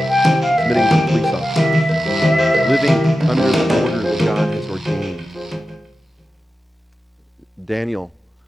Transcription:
Already playing: fingered electric bass C2
0.09 flute G5
0.25 upright piano E4 G4 C5, high conga, short guiro
0.42 flute F5, short guiro
0.58 fingered electric bass E2, flute E5, cowbell, high conga, long guiro
0.74 fingered electric bass G2, upright piano E4 G4 C5, flute G5, high conga
0.90 fingered electric bass E2, upright piano E4 G4 A#4, high conga, low conga, short guiro
1.07 upright piano E4 G4 C5, high conga, short guiro
1.24 fingered electric bass C2, flute G5, cowbell, long guiro
1.40 flute F5
1.56 upright piano E4 G4 A#4, flute E5, high conga, short guiro
1.73 high conga, short guiro
1.88 fingered electric bass E2, flute E5, cowbell, high conga, long guiro
2.05 fingered electric bass G2, upright piano E4 G4 C5, high conga
2.22 fingered electric bass E2, upright piano E4 G4 C5, high conga, low timbale, short guiro
2.37 upright piano E4 G4 C5, short guiro
2.54 fingered electric bass C2, cowbell, long guiro
2.87 upright piano E4 G4 A#4, high conga, short guiro
3.04 high conga, short guiro
3.20 fingered electric bass E2, cowbell, high conga, high timbale, long guiro
3.37 fingered electric bass G2, upright piano E4 G4 C5, high timbale
3.54 fingered electric bass E2, upright piano E4 G4 A#4, low conga, short guiro
3.70 upright piano E4 G4 C5, low conga, low timbale, short guiro
3.86 fingered electric bass F2, high timbale, long guiro
4.03 upright piano F4 G#4 C5
4.19 fingered electric bass G#2, upright piano F4 G#4 A#4, high conga, high timbale, short guiro
4.36 upright piano F4 G#4 C5, high conga, high timbale, short guiro
4.52 fingered electric bass C2, high conga, high timbale, long guiro
4.69 high conga
4.85 fingered electric bass C2, upright piano F4 G#4 C5, high conga, high timbale, low timbale, short guiro
5.02 high timbale, short guiro
5.18 fingered electric bass F2, high timbale, long guiro
5.34 upright piano F4 G#4 C5
5.51 fingered electric bass G#2, upright piano F4 G#4 C5, high conga, high timbale, short guiro
5.68 upright piano F4 G#4 C5, high conga, high timbale, short guiro
5.84 fingered electric bass C2, high conga, high timbale, long guiro
6.01 high conga
6.18 fingered electric bass C2, upright piano F4 G#4 C5, high conga, high timbale, low timbale, short guiro
6.34 high conga, high timbale, short guiro

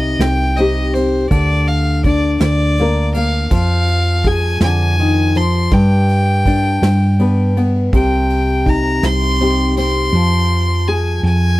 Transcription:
Already playing: fingered electric bass C2, nylon-string guitar C3 D#4, fiddle D#5
0.19 fingered electric bass C2, fiddle G5, snare, ride
0.57 nylon-string guitar C4 D#4 G4, fiddle D#5, ride
0.94 nylon-string guitar C4, fiddle C5, ride
1.30 fingered electric bass D2, nylon-string guitar D3, fiddle D5, kick, ride
1.68 fiddle F5, ride
2.04 nylon-string guitar D4, fiddle D5, kick, ride
2.40 fingered electric bass D2, fiddle D5, snare, ride
2.78 nylon-string guitar A#3 D4 A#4, ride
3.14 nylon-string guitar A#3, fiddle F5, ride
3.51 fingered electric bass F2, nylon-string guitar F3, fiddle F5, kick, ride
3.87 ride
4.24 nylon-string guitar G#4, fiddle G#5, kick, ride
4.60 fingered electric bass F2, nylon-string guitar D3, fiddle G#5, snare, ride
4.98 nylon-string guitar D#3, ride
5.35 nylon-string guitar F3, fiddle C6, ride
5.71 fingered electric bass G2, nylon-string guitar G2, fiddle G5, kick, ride
6.09 ride
6.46 nylon-string guitar D4, kick, ride
6.82 fingered electric bass G2, snare, ride
7.19 nylon-string guitar B3 D4 B4, ride
7.57 nylon-string guitar B3, ride
7.93 fingered electric bass C2, nylon-string guitar C3, fiddle G5, kick, ride
8.30 ride
8.66 nylon-string guitar D#4, fiddle A#5, kick, ride
9.03 fingered electric bass C2, fiddle C6, snare, ride
9.41 nylon-string guitar C4 D#4 G4, ride
9.77 nylon-string guitar C4, fiddle C6, ride
10.13 fingered electric bass F2, nylon-string guitar F3
10.88 nylon-string guitar G#4, fiddle G#5
11.23 fingered electric bass F2, fiddle G#5

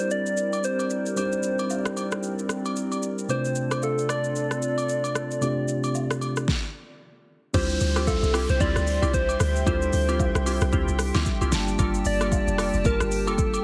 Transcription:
Already playing: tine electric piano G3 C4 D4 E4 A#4, analog synth pad C4 E4 G4 A#4 D5
0.00 soft synth lead C5
0.11 soft synth lead D5, shaker
0.26 shaker
0.37 shaker
0.53 high agogo, shaker
0.64 soft synth lead C5, shaker
0.79 high agogo, shaker
0.90 shaker
1.06 shaker
1.16 tine electric piano G3 C4 D4 D#4 G4, soft synth lead C5, high agogo, shaker
1.25 tine electric piano E4
1.32 shaker
1.43 shaker
1.59 high agogo, shaker
1.70 low woodblock, shaker
1.86 cross-stick, shaker
1.97 high agogo, shaker
2.11 cross-stick, shaker
2.23 shaker
2.39 shaker
2.49 cross-stick, shaker
2.65 high agogo, shaker
2.76 shaker
2.92 high agogo, shaker
3.03 shaker
3.18 shaker
3.28 tine electric piano C3 A3 C4 D4 F4 B4, analog synth pad D4 F4 A4, soft synth lead C5, high agogo, shaker
3.38 tine electric piano C5
3.45 shaker
3.55 shaker
3.71 cross-stick, high agogo, shaker
3.82 soft synth lead A4, low woodblock, shaker
3.98 shaker
4.09 soft synth lead D5, cross-stick, high agogo, shaker
4.24 shaker
4.36 shaker
4.51 cross-stick, shaker
4.62 shaker
4.78 high agogo, shaker
4.89 shaker
5.04 high agogo, shaker
5.15 cross-stick, shaker
5.31 shaker
5.41 tine electric piano C3 A3 C4 D4 F4 G4, high agogo, shaker
5.68 shaker
5.84 high agogo, shaker
5.95 low woodblock, shaker
6.11 cross-stick, shaker
6.21 high agogo, shaker
6.36 cross-stick, shaker
6.48 kick, snare
7.53 log drum bass D2, tine electric piano G3 D4 E4 F4 C5, synth pluck C4 E4 F4 G4, analog synth pad G4 E5 G5 C6, soft synth lead C5, kick, crash, downlifter, high agogo, shaker
7.70 shaker
7.80 log drum bass D2, open hi-hat, shaker
7.96 synth pluck C4 E4 F4 G4, cross-stick, high agogo, shaker
8.07 soft synth lead A4, kick, low woodblock, shaker
8.23 log drum bass C2, shaker
8.33 synth pluck C4 E4 F4 G4, cross-stick, open hi-hat, high agogo, shaker
8.49 log drum bass C2, soft synth lead C5, shaker
8.60 log drum bass D2, synth pluck C4 E4 F4 G4, soft synth lead D5, kick, shaker
8.76 log drum bass D2, cross-stick, shaker
8.87 open hi-hat, shaker
9.02 log drum bass C2, synth pluck C4 E4 F4 G4, high agogo, shaker
9.14 soft synth lead C5, kick, shaker
9.29 high agogo, shaker
9.40 log drum bass D2, cross-stick, open hi-hat, shaker
9.56 shaker
9.66 log drum bass D2, tine electric piano G3 D4 E4 F4 A4, synth pluck C4 E4 F4 G4, soft synth lead C5, kick, high agogo, shaker
9.82 shaker
9.93 log drum bass D2, open hi-hat, shaker
10.08 synth pluck C4 E4 F4 G4, high agogo, shaker
10.19 kick, low woodblock, shaker
10.35 log drum bass C2, cross-stick, shaker
10.46 synth pluck C4 E4 F4 G4, open hi-hat, high agogo, shaker
10.61 log drum bass C2, cross-stick, shaker
10.72 log drum bass D2, synth pluck C4 E4 F4 G4, kick, shaker
10.88 log drum bass C2, shaker
10.99 cross-stick, open hi-hat, shaker
11.14 log drum bass D2, synth pluck C4 E4 F4 G4, snare, high agogo, shaker
11.26 kick, shaker
11.41 log drum bass C2, synth pluck C4 E4 F4 G4, high agogo, shaker
11.51 log drum bass G1, tine electric piano G3 A#3 D4 F4 A5, analog synth pad A5, snare, open hi-hat, shaker
11.68 shaker
11.79 log drum bass G1, synth pluck A#3 F4 A4, kick, high agogo, shaker
11.94 shaker
12.05 log drum bass G1, soft synth lead D5, open hi-hat, shaker
12.21 synth pluck A#3 F4 A4, cross-stick, high agogo, shaker
12.32 kick, low woodblock, shaker
12.47 log drum bass F1, shaker
12.58 synth pluck A#3 F4 A4, cross-stick, open hi-hat, high agogo, shaker
12.73 log drum bass F1, shaker
12.85 log drum bass G1, synth pluck A#3 F4 A5, soft synth lead A#4, kick, shaker
13.00 log drum bass G1, cross-stick, shaker
13.11 open hi-hat, shaker
13.27 log drum bass F1, synth pluck A#3 F4 A4, soft synth lead A4, high agogo, shaker
13.38 kick, shaker
13.54 high agogo, shaker

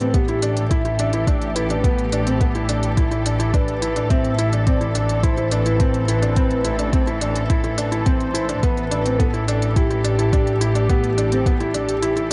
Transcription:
Already playing: double bass section A1, string section A2 E3 G4 A4, soft synth lead B4
0.00 felt piano C4, closed hi-hat
0.14 felt piano B3, soft synth lead G4, kick, closed hi-hat
0.28 felt piano E4, closed hi-hat
0.42 felt piano D4, closed hi-hat
0.57 closed hi-hat
0.69 felt piano E4, soft synth lead E5, kick, closed hi-hat
0.85 felt piano E4, closed hi-hat
0.99 felt piano D4, closed hi-hat
1.13 felt piano E4, closed hi-hat
1.27 felt piano D4, kick, closed hi-hat
1.42 closed hi-hat
1.55 felt piano E4, soft synth lead B4, closed hi-hat
1.70 felt piano D4, closed hi-hat
1.84 felt piano B3, kick, closed hi-hat
1.99 closed hi-hat
2.12 felt piano D4, closed hi-hat
2.27 felt piano C4, closed hi-hat
2.41 felt piano B3, kick, closed hi-hat
2.55 felt piano E4, closed hi-hat
2.69 felt piano D4, closed hi-hat
2.83 closed hi-hat
2.97 felt piano E4, kick, closed hi-hat
3.11 felt piano E4, closed hi-hat
3.26 felt piano D4, closed hi-hat
3.39 felt piano E4, closed hi-hat
3.53 felt piano D4, soft synth lead B4, kick, closed hi-hat
3.68 closed hi-hat
3.82 felt piano E4, closed hi-hat
3.96 felt piano D4, closed hi-hat
4.09 double bass section A1, felt piano C4, soft synth lead E5, kick, closed hi-hat
4.24 closed hi-hat
4.38 felt piano E4, closed hi-hat
4.53 felt piano D4, closed hi-hat
4.60 string section C4
4.66 felt piano C4, soft synth lead D5, kick, closed hi-hat
4.81 felt piano E4, closed hi-hat
4.95 felt piano D4, closed hi-hat
5.09 closed hi-hat
5.23 felt piano E4, soft synth lead C5, kick, closed hi-hat
5.37 felt piano E4, closed hi-hat
5.51 felt piano D4, soft synth lead B4, closed hi-hat
5.66 felt piano E4, closed hi-hat
5.80 felt piano C4, kick, closed hi-hat
5.94 closed hi-hat
6.08 felt piano E4, soft synth lead B4, closed hi-hat
6.22 felt piano D4, closed hi-hat
6.36 felt piano C4, kick, closed hi-hat
6.51 closed hi-hat
6.65 felt piano E4, closed hi-hat
6.79 felt piano D4, closed hi-hat
6.93 felt piano C4, kick, closed hi-hat
7.07 felt piano E4, closed hi-hat
7.21 felt piano D4, closed hi-hat
7.36 closed hi-hat
7.50 felt piano E4, kick, closed hi-hat
7.64 felt piano E4, closed hi-hat
7.78 felt piano D4, closed hi-hat
7.92 felt piano E4, closed hi-hat
8.06 felt piano C4, soft synth lead C5, kick, closed hi-hat
8.20 closed hi-hat
8.34 felt piano E4, closed hi-hat
8.49 felt piano D4, closed hi-hat
8.63 double bass section A1, felt piano B3, soft synth lead B4, kick, closed hi-hat
8.77 closed hi-hat
8.90 felt piano D4, string section G4, closed hi-hat
9.05 felt piano C4, closed hi-hat
9.19 felt piano B3, soft synth lead A4, kick, closed hi-hat
9.34 felt piano E4, closed hi-hat
9.48 felt piano D4, closed hi-hat
9.62 closed hi-hat
9.76 felt piano E4, soft synth lead G4, kick, closed hi-hat
9.90 felt piano E4, closed hi-hat
10.04 felt piano D4, closed hi-hat
10.19 felt piano E4, closed hi-hat
10.33 felt piano D4, kick, closed hi-hat
10.47 closed hi-hat
10.61 felt piano E4, closed hi-hat
10.75 felt piano D4, closed hi-hat
10.89 felt piano B3, kick, closed hi-hat
11.04 closed hi-hat
11.18 felt piano D4, closed hi-hat
11.32 felt piano C4, closed hi-hat
11.46 felt piano B3, kick, closed hi-hat
11.60 felt piano E4, closed hi-hat
11.74 felt piano D4, closed hi-hat
11.89 closed hi-hat
12.02 felt piano E4, closed hi-hat
12.16 felt piano E4, closed hi-hat

